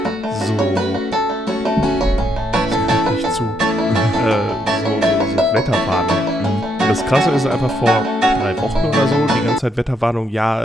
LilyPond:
<<
  \new Staff \with { instrumentName = "Mandolin" } { \time 3/4 \key a \major \tempo 4 = 169 r2. | r2. | r4 <a e' cis'' a''>16 r8. <a e' cis'' a''>16 r8. | r4 <a e' cis'' a''>16 r8. <a e' cis'' a''>16 r8. |
r4 <a e' cis'' a''>16 r8. <a e' cis'' a''>16 r8. | r4 <a e' cis'' a''>16 r8. <a e' cis'' a''>16 r8. | r4 <a fis' cis'' fis''>16 r8. <a fis' cis'' fis''>16 r8. | r4 <a fis' cis'' fis''>16 r8. <a fis' cis'' fis''>16 r8. |
r4 <a e' cis'' a''>16 r8. <a e' cis'' a''>16 r8. | }
  \new Staff \with { instrumentName = "Five-string banjo" } { \time 3/4 \key a \major << { fis'8 r4 cis''8 b'4 | a'4 cis''8 r4 cis''8~ | cis''4 b'8 a'8 a'8 b'8 | a'4 r2 |
r4. cis''8 e''8 cis''8 | e''8 cis''4 a'8 e'4~ | e'4. r4. | r2. |
r4. a'8 b'8 a'8 | } \\ { r8 a8 fis'4. fis'8~ | fis'8 a4 a8 cis'4 | cis'8 a4. r4 | r4 a'8 e'8 cis'8 a'8 |
cis'8 a8 e'4. r8 | r4 e'4. e'8 | cis'8 a8 fis'8 a8 cis'8 fis'8 | cis'8 a8 cis'8 a8 cis'8 fis'8 |
cis'8 e'8 a'4. r8 | } >> }
  \new Staff \with { instrumentName = "Steel-string acoustic guitar" } { \time 3/4 \key a \major << { r4 <a cis' fis'>8 <cis' fis'>8 <a cis' fis'>4 | r4 <a cis' fis'>8 <cis' fis'>8 <a cis' fis'>8 <cis' fis'>8 | r4 <e a cis' e'>8 <cis' e'>8 <e a cis' e'>8 <cis' e'>8 | r4 <e a cis' e'>4 <e a cis' e'>8 <cis' e'>8 |
r4 <e a cis' e'>4 <e a cis' e'>4 | r4 <e a cis' e'>8 <cis' e'>8 <e a cis' e'>4 | r4 <a cis' fis'>8 <cis' fis'>8 <a cis' fis'>8 <cis' fis'>8 | r4 <a cis' fis'>4 <a cis' fis'>8 <cis' fis'>8 |
r4 <e a cis' e'>8 <cis' e'>8 <e a cis' e'>8 <cis' e'>8 | } \\ { a2 r4 | cis'2 r4 | a,2 r4 | e,2 r4 |
a,2 r4 | e,2 r4 | a2 r4 | cis'2 r4 |
a,2 r4 | } >> }
>>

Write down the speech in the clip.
so, sie hört nicht zu, äh, so, so, so Wetterwarnung. Mhm. Und das Krasse ist einfach vor drei Wochen oder so, die ganze Zeit Wetterwarnung, ja,